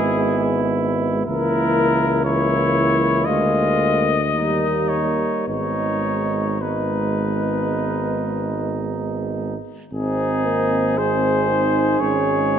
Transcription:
0.00 1.22 G#1 medium
0.00 1.25 G#3 medium
0.00 1.23 B3 medium
0.00 1.22 E4 medium
0.00 0.78 G#4 medium
1.26 3.28 C#2 medium
1.26 2.21 E3 medium
1.26 2.22 A#3 medium
1.26 2.21 E4 medium
1.26 2.21 A#4 medium
2.25 3.29 E3 medium
2.25 3.25 A#3 medium
2.25 3.29 E4 soft
2.25 3.27 C#5 medium
3.25 4.35 D2 soft
3.25 4.17 G#3 soft
3.25 4.16 A#3 medium
3.25 4.17 F4 soft
3.25 4.90 D#5 medium
4.33 5.31 D#2 soft
4.33 5.49 G3 soft
4.33 5.48 A#3 soft
4.33 5.46 D#4 soft
4.89 5.47 C#5 medium
5.47 9.56 G#1 soft
5.47 6.61 G#3 soft
5.47 6.61 B3 soft
5.47 6.59 D#4 soft
5.47 6.63 C#5 medium
6.61 9.56 G#3 soft
6.61 9.55 B3 soft
6.61 9.55 D#4 soft
6.61 8.83 B4 soft
9.91 11.96 G#1 soft
9.91 10.47 C4 soft
9.91 12.03 C4 soft
9.91 10.99 D#4 soft
9.91 11.00 G#4 medium
10.45 11.00 A#3 soft
10.97 11.50 G#3 soft
10.97 12.59 G#4 soft
10.97 12.01 C5 medium
11.49 12.02 D#4 soft
12.00 12.59 G#1 soft
12.00 12.59 G#3 soft
12.00 12.59 C#4 soft
12.00 12.59 C#5 medium

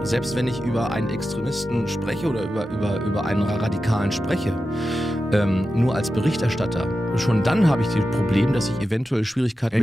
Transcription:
0.00 2.35 G1 soft
0.00 0.20 C3 soft
0.00 0.67 G3 soft
0.00 0.68 D#4 soft
0.00 0.69 A#4 medium
0.18 1.39 A#2 soft
0.67 2.35 G3 soft
0.67 1.39 D4 soft
0.67 1.20 C5 soft
1.19 2.39 A#4 soft
1.68 2.19 G2 soft
1.68 2.68 D4 soft
2.17 2.69 A2 soft
2.67 6.55 D#2 soft
2.67 3.17 A#2 soft
2.67 3.67 G3 soft
2.67 3.66 D#4 soft
2.67 3.69 D#4 soft
3.18 3.69 A#2 soft
3.66 4.17 A2 soft
3.66 4.66 C4 soft
3.66 4.66 D#4 soft
3.66 4.66 F4 soft
4.15 4.67 G2 soft
4.64 8.83 A#2 soft
4.64 5.63 A#3 soft
4.64 5.65 D#4 soft
4.64 5.15 F4 soft
5.14 5.62 D#4 soft
5.61 6.59 G3 soft
5.61 6.58 D#4 soft
5.61 6.11 G4 soft
6.11 6.61 A4 soft
6.59 8.83 A#1 soft
6.59 7.55 F3 soft
6.59 7.11 D4 soft
6.59 8.56 A#4 medium
7.09 7.60 C4 soft
7.57 8.04 F3 soft
7.57 8.83 D4 soft
8.05 8.83 G3 soft
8.54 8.83 C5 soft

